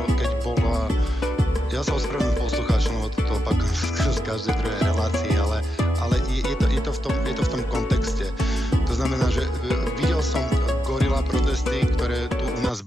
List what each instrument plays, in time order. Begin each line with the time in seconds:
Already playing: clean electric guitar B3 E4 G#4 C#5
0.08 808-style bass B1, synth stab B3 C#4 E4 G#4, shaker
0.24 synth pluck C#5, shaker
0.41 shaker
0.57 808-style bass C#2, clean electric guitar B3 E4 G#4 C#5, synth stab B3 C#4 E4 G#4, kick, shaker
0.74 shaker
0.90 808-style bass B1, synth stab B3 D4 F#4 A4, kick, shaker
1.06 shaker
1.22 clean electric guitar D4 F#4 A4 D5, synth pluck B4, shaker
1.38 808-style bass C#2, synth stab B3 D4 F#4 A4, kick, shaker
1.55 cross-stick, shaker
1.71 shaker
1.87 synth stab B3 D4 F#4 A4, clean electric guitar D4 F#4 A4 D5, synth pluck B4, kick, cross-stick, shaker
2.04 clean electric guitar D4 F#4 A4 D5, cross-stick, shaker
2.20 808-style bass B1, synth stab B3 D4 F#4 A4, synth pluck D5, kick, shaker
2.37 cross-stick, shaker
2.53 clean electric guitar D4 F#4 A4 D5, synth pluck D5, shaker
2.69 808-style bass A1, synth stab B3 D4 F#4 A4, kick, shaker
2.86 cross-stick, shaker
3.02 shaker
3.18 808-style bass B1, synth stab B3 D4 F#4 A4, clean electric guitar D4 F#4 A4 D5, shaker
3.35 shaker
3.50 808-style bass E2, synth stab B3 D4 E4 G#4, kick, shaker
3.67 shaker
3.83 clean electric guitar B3 E4 G#4 D5, closed hi-hat, shaker
3.99 808-style bass F#2, synth stab B3 D4 E4 G#4, synth pluck E5, kick, shaker
4.16 cross-stick, shaker
4.33 shaker
4.48 clean electric guitar B3 E4 G#4 D5, synth stab B3 D4 E4 G#4, synth pluck F#5, kick, cross-stick, closed hi-hat, shaker
4.65 clean electric guitar B3 E4 G#4 D5, cross-stick, shaker
4.81 808-style bass E2, synth stab B3 D4 E4 G#4, synth pluck E5, shaker
4.98 cross-stick, shaker
5.14 clean electric guitar B3 E4 G#4 D5, synth pluck C#5, closed hi-hat, shaker
5.30 808-style bass D2, synth stab B3 D4 E4 G#4, shaker
5.46 shaker
5.63 shaker
5.79 808-style bass E2, clean electric guitar B3 E4 G#4 D5, synth stab B3 D4 E4 G#4, synth pluck D5, closed hi-hat, shaker
5.95 shaker
6.11 808-style bass F#1, synth stab A3 C#4 F#4 A4, kick, shaker
6.28 shaker
6.44 clean electric guitar C#4 F#4 A4 C#5, synth pluck B4, closed hi-hat, shaker
6.60 808-style bass A1, synth stab A3 C#4 F#4 A4, kick, shaker
6.77 cross-stick, shaker
6.93 shaker
7.09 synth stab A3 C#4 F#4 A4, clean electric guitar C#4 F#4 A4 C#5, synth pluck C#5, kick, cross-stick, closed hi-hat, shaker
7.26 clean electric guitar C#4 F#4 A4 C#5, cross-stick, shaker
7.42 808-style bass G#1, synth stab A3 C#4 F#4 A4, synth pluck B4, kick, shaker
7.58 cross-stick, shaker
7.74 clean electric guitar C#4 F#4 A4 C#5, synth pluck A4, closed hi-hat, shaker
7.91 808-style bass F#1, synth stab A3 C#4 F#4 A4, kick, shaker
8.07 cross-stick, shaker
8.24 shaker
8.39 808-style bass G#1, synth stab A3 C#4 F#4 A4, clean electric guitar C#4 F#4 A4 C#5, closed hi-hat, shaker
8.56 shaker
8.72 808-style bass C#2, synth stab B3 C#4 E4 G#4, kick, shaker
8.89 shaker
9.05 clean electric guitar B3 E4 G#4 C#5, closed hi-hat, shaker
9.21 808-style bass D2, synth stab B3 C#4 E4 G#4, synth pluck B4, kick, shaker
9.38 cross-stick, shaker
9.54 shaker
9.70 synth stab B3 C#4 E4 G#4, clean electric guitar B3 E4 G#4 C#5, synth pluck B4, kick, cross-stick, closed hi-hat, shaker
9.86 clean electric guitar B3 E4 G#4 C#5, cross-stick, shaker
10.02 808-style bass C#2, synth stab B3 C#4 E4 G#4, synth pluck B4, shaker
10.19 cross-stick, shaker
10.35 clean electric guitar B3 E4 G#4 C#5, synth pluck E5, closed hi-hat, shaker
10.51 808-style bass B1, synth stab B3 C#4 E4 G#4, shaker
10.68 synth pluck C#5, shaker
10.84 shaker
11.00 808-style bass C#2, synth stab B3 C#4 E4 G#4, clean electric guitar B3 E4 G#4 C#5, kick, closed hi-hat, shaker
11.17 shaker
11.33 808-style bass B1, synth stab B3 D4 F#4 A4, kick, shaker
11.50 shaker
11.66 clean electric guitar B3 F#4 A4 D5, synth pluck B4, closed hi-hat, shaker
11.82 808-style bass C#2, synth stab B3 D4 F#4 A4, kick, shaker
11.99 cross-stick, shaker
12.15 shaker
12.31 synth stab B3 D4 F#4 A4, clean electric guitar B3 F#4 A4 D5, synth pluck C#5, kick, cross-stick, closed hi-hat, shaker
12.47 clean electric guitar B3 F#4 A4 D5, cross-stick, shaker
12.63 808-style bass B1, synth stab B3 D4 F#4 A4, synth pluck B4, kick, shaker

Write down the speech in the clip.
keď bola ja sa ospravedlňujem poslucháčom, lebo to opakujem z každej druhej relácii, ale, ale je, je, to, je, to v tom, je to v tom kontexte. To znamená, že uh, videl som gorila protesty, ktoré tu u nás